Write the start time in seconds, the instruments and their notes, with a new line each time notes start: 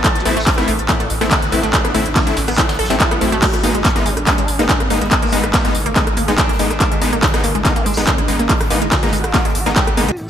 0.04 synth arpeggio sound A3, kick, clap, closed hi-hat, tambourine
0.15 sub bass A1, closed hi-hat
0.25 sub bass A1, supersaw synth A3 C4 E4, synth arpeggio sound B3, open hi-hat, tambourine
0.37 sub bass A1, synth arpeggio sound A3, closed hi-hat
0.47 kick, snare, clap, closed hi-hat, tambourine
0.58 sub bass A1, supersaw synth A3 C4 E4, synth arpeggio sound B3, cross-stick, snare, closed hi-hat
0.68 sub bass A1, synth arpeggio sound A3, open hi-hat, tambourine
0.79 sub bass A1, closed hi-hat
0.89 supersaw synth A3 C4 E4, synth arpeggio sound B3, kick, clap, closed hi-hat, tambourine
1.00 sub bass A1, synth arpeggio sound A3, closed hi-hat
1.10 sub bass A1, open hi-hat, tambourine
1.21 sub bass A1, supersaw synth A3 C4 E4, synth arpeggio sound B3, cross-stick, closed hi-hat
1.31 synth arpeggio sound A3, kick, snare, clap, closed hi-hat, tambourine
1.42 sub bass A1, closed hi-hat
1.52 sub bass A1, supersaw synth A3 C4 E4, synth arpeggio sound B3, open hi-hat, tambourine
1.63 sub bass A1, synth arpeggio sound A3, snare, closed hi-hat
1.73 kick, clap, closed hi-hat, tambourine
1.84 sub bass A1, synth arpeggio sound B3, cross-stick, closed hi-hat
1.94 sub bass A1, supersaw synth A3 C4 E4, synth arpeggio sound A3, open hi-hat, tambourine
2.06 sub bass A1, closed hi-hat
2.16 synth arpeggio sound B3, kick, snare, clap, closed hi-hat, open hi-hat
2.27 sub bass A1, supersaw synth A3 C4 E4, synth arpeggio sound A3, closed hi-hat
2.37 sub bass A1, snare, open hi-hat, tambourine
2.48 sub bass A1, synth arpeggio sound B3, cross-stick, closed hi-hat
2.58 supersaw synth A3 C4 E4, synth arpeggio sound A3, kick, clap, closed hi-hat, tambourine
2.69 sub bass A1, snare, closed hi-hat, tambourine
2.79 sub bass A1, synth arpeggio sound A4, open hi-hat
2.90 sub bass A1, synth arpeggio sound G3, supersaw synth A3 C4 E4, closed hi-hat, tambourine
3.00 kick, snare, clap, closed hi-hat, tambourine
3.11 sub bass A1, synth arpeggio sound B3, cross-stick, closed hi-hat
3.21 sub bass A1, supersaw synth A3 C4 E4, synth arpeggio sound A3, open hi-hat, tambourine
3.32 sub bass A1, synth arpeggio sound A3, snare, closed hi-hat
3.42 synth arpeggio sound G#3, kick, clap, closed hi-hat, crash, tambourine
3.54 sub bass G#1, cross-stick, closed hi-hat
3.63 sub bass G#1, supersaw synth G#3 B3 D#4, synth arpeggio sound A#3, open hi-hat, tambourine
3.75 sub bass G#1, synth arpeggio sound G#3, closed hi-hat
3.85 kick, snare, clap, closed hi-hat, tambourine
3.96 sub bass G#1, supersaw synth G#3 B3 D#4, synth arpeggio sound A#3, snare, closed hi-hat
4.06 sub bass G#1, synth arpeggio sound G#3, open hi-hat, tambourine
4.17 sub bass G#1, cross-stick, closed hi-hat
4.27 supersaw synth G#3 B3 D#4, synth arpeggio sound A#3, kick, clap, closed hi-hat, tambourine
4.38 sub bass G#1, synth arpeggio sound G#3, closed hi-hat
4.48 sub bass G#1, open hi-hat, tambourine
4.59 sub bass G#1, supersaw synth G#3 B3 D#4, synth arpeggio sound A#3, closed hi-hat
4.69 synth arpeggio sound G#3, kick, snare, clap, closed hi-hat, tambourine
4.80 sub bass G#1, cross-stick, closed hi-hat
4.90 sub bass G#1, supersaw synth G#3 B3 D#4, synth arpeggio sound A#3, open hi-hat, tambourine
5.01 sub bass G#1, synth arpeggio sound G#3, snare, closed hi-hat
5.11 kick, clap, closed hi-hat, tambourine
5.22 sub bass G#1, synth arpeggio sound A#3, closed hi-hat
5.32 sub bass G#1, supersaw synth G#3 B3 D#4, synth arpeggio sound G#3, open hi-hat, tambourine
5.44 sub bass G#1, cross-stick, closed hi-hat
5.54 synth arpeggio sound A#3, kick, snare, clap, closed hi-hat, open hi-hat
5.65 sub bass G#1, synth arpeggio sound G#3, supersaw synth G#3 B3 D#4, closed hi-hat
5.75 sub bass G#1, open hi-hat, tambourine
5.86 sub bass G#1, synth arpeggio sound A#3, closed hi-hat
5.96 synth arpeggio sound G#3, supersaw synth G#3 B3 D#4, kick, clap, closed hi-hat, tambourine
6.07 sub bass G#1, cross-stick, closed hi-hat
6.17 sub bass G#1, synth arpeggio sound A#3, open hi-hat, tambourine
6.28 sub bass G#1, synth arpeggio sound G#3, supersaw synth G#3 B3 D#4, snare, closed hi-hat
6.38 kick, snare, clap, closed hi-hat, tambourine
6.49 sub bass G#1, synth arpeggio sound A#3, closed hi-hat
6.59 sub bass G#1, synth arpeggio sound G#3, supersaw synth G#3 B3 D#4, open hi-hat, tambourine
6.70 sub bass G#1, cross-stick, snare, closed hi-hat
6.80 synth arpeggio sound A#3, kick, clap, closed hi-hat, tambourine
6.91 sub bass G#1, synth arpeggio sound G#3, closed hi-hat
7.02 sub bass G#1, supersaw synth G#3 B3 D#4, open hi-hat, tambourine
7.13 sub bass G#1, synth arpeggio sound A#3, closed hi-hat
7.23 synth arpeggio sound G#3, kick, snare, clap, closed hi-hat, tambourine
7.34 sub bass G#1, supersaw synth G#3 B3 D#4, cross-stick, snare, closed hi-hat
7.44 sub bass G#1, synth arpeggio sound A#3, open hi-hat, tambourine
7.55 sub bass G#1, synth arpeggio sound G#3, closed hi-hat
7.65 supersaw synth G#3 B3 D#4, kick, clap, closed hi-hat, tambourine
7.76 sub bass G#1, synth arpeggio sound A#3, closed hi-hat
7.86 sub bass G#1, synth arpeggio sound G#3, open hi-hat, tambourine
7.97 sub bass G#1, supersaw synth G#3 B3 D#4, cross-stick, closed hi-hat
8.07 synth arpeggio sound A#3, kick, snare, clap, closed hi-hat, tambourine
8.18 sub bass G#1, synth arpeggio sound G#3, closed hi-hat
8.28 sub bass G#1, supersaw synth G#3 B3 D#4, open hi-hat, tambourine
8.39 sub bass G#1, synth arpeggio sound A#3, snare, closed hi-hat
8.49 synth arpeggio sound G#3, kick, clap, closed hi-hat, tambourine
8.61 sub bass G#1, cross-stick, closed hi-hat
8.70 sub bass G#1, supersaw synth G#3 B3 D#4, synth arpeggio sound A#3, open hi-hat, tambourine
8.82 sub bass G#1, synth arpeggio sound G#3, closed hi-hat
8.92 kick, snare, clap, closed hi-hat, open hi-hat
9.03 sub bass G#1, supersaw synth G#3 B3 D#4, synth arpeggio sound A#3, closed hi-hat
9.13 sub bass G#1, synth arpeggio sound G#3, open hi-hat, tambourine
9.24 sub bass G#1, cross-stick, closed hi-hat
9.34 supersaw synth G#3 B3 D#4, synth arpeggio sound A#3, kick, clap, closed hi-hat, tambourine
9.45 sub bass G#1, synth arpeggio sound G#3, closed hi-hat
9.55 sub bass G#1, open hi-hat, tambourine
9.66 sub bass G#1, supersaw synth G#3 B3 D#4, synth arpeggio sound A#3, snare, closed hi-hat
9.76 synth arpeggio sound G#3, kick, snare, clap, closed hi-hat, tambourine
9.87 sub bass G#1, cross-stick, closed hi-hat
9.97 sub bass G#1, supersaw synth G#3 B3 D#4, synth arpeggio sound A#3, open hi-hat, tambourine
10.08 sub bass G#1, synth arpeggio sound G#3, snare, closed hi-hat